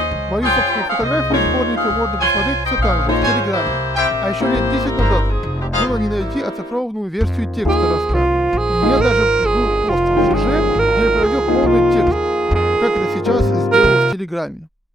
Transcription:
Already playing: D#2
0.00 C#4 G#4 C5 D#5
0.11 C#2
0.41 C#4 F4 G#4 C5 C#5 G5 C6
0.57 F2
0.85 C#4 C5 F5, muted upright bass stroke
0.89 G#4
1.00 C2 C4 F4 G#4 D#5
1.30 F3 G#3 A#3 D#4 F4 G#4 C5 C#5
1.45 D#2
1.76 C#4 G#4 C5 F5
1.90 C#2
2.19 F4 C5 C#5 G#5
2.34 C2
2.65 D#4 G#4 C5 G5
2.78 A#1 C#4 G#4 C5 F5
3.07 F3 G#3 A#3 D#4 F4 G#4 C5 C#5
3.22 G#1 F4 C5 C#5 G#5
3.52 A#3 E4 G4 C5
3.66 C2
3.95 C4 E4 G4 A#4 C5 E5 G5
4.10 A#1
4.40 A#3 C4 E4 G4 C5
4.55 G#1
4.85 G3 C4 E4 A#4
4.99 G1 E4 A#4 C5 A#5
5.29 F3 C4 D#4 G#4
5.43 F1
5.61 D#3 G#3 C4 G4
5.72 D#4 G#4 C5 F5
5.76 G#3 C4 D#4 F4
5.88 G#1
6.19 G3 A#3 C4 E4
7.21 F2 D#3 F3 F4 C5
7.65 D#2 F3 A#3 D#4 G#4
8.09 C2
8.14 F4
8.53 A#1
8.58 G#4
8.82 F3 A#3 D#4 G#4
8.97 G#1 A#4
9.42 G1 G#4
9.87 F1 F4
10.16 D#3 G#3 C#4 G5
10.31 G1
10.35 G#4
10.74 G#1 A#3
10.79 A#4
11.19 C#2
11.24 G#4
11.47 F3 A#3 D#4 G#4
11.63 C2
11.67 F4
12.07 D#2
12.13 G#4
12.51 F2
12.55 G#4
12.81 muted upright bass stroke
12.96 G2
13.26 G3 C4 F4 A#4
13.40 G#2
13.73 A#4
13.84 C3

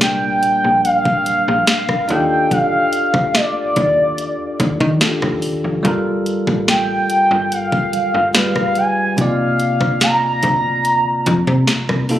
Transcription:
Already playing: C2 A#2 G3 D4 A#4
0.01 G5, snare, closed hi-hat
0.43 A#1, closed hi-hat
0.64 A#1
0.84 F5, closed hi-hat
1.05 kick
1.26 A#1, closed hi-hat
1.48 A#1
1.67 F5, snare, closed hi-hat
1.89 kick, cross-stick
2.08 D#2 D4 D#4 F4 G4 G5, closed hi-hat
2.12 A4
2.51 F5, kick, closed hi-hat
2.93 closed hi-hat
3.14 D2, kick
3.35 D5, snare, closed hi-hat
3.76 D#2, kick, closed hi-hat
4.18 closed hi-hat
4.60 D#2, kick, closed hi-hat
4.80 D#3, kick
5.01 D#2 D#3 D4 F4 G4 A4, snare, closed hi-hat
5.22 D#2, kick, cross-stick
5.42 open hi-hat
5.64 F1
5.83 G1 G3 F4 A4, kick, closed hi-hat
5.88 A#4
6.26 closed hi-hat
6.47 A1, kick
6.68 G5, snare, closed hi-hat
7.10 G1, closed hi-hat
7.31 G1
7.52 F5, closed hi-hat
7.72 kick
7.93 G1, closed hi-hat
8.14 G1
8.34 G1 G3 F4 G#4 B4 F5, snare, closed hi-hat
8.56 kick, cross-stick
8.75 G#5, closed hi-hat
9.16 C2 C3 A#3 D#4 F4 F5, kick, closed hi-hat
9.21 D5
9.60 closed hi-hat
9.81 D2, kick
10.01 A#5, snare, closed hi-hat
10.43 D2, kick, closed hi-hat
10.85 closed hi-hat
11.26 F2, kick, closed hi-hat
11.47 C3, kick
11.67 C2, snare, closed hi-hat
11.89 C2, kick, cross-stick
12.09 C3 A#3 D#4 F4 A4, open hi-hat

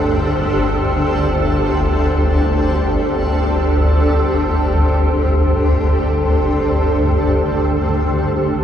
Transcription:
Already playing: G1 D2 D4 G4 A4 C5
8.37 G4

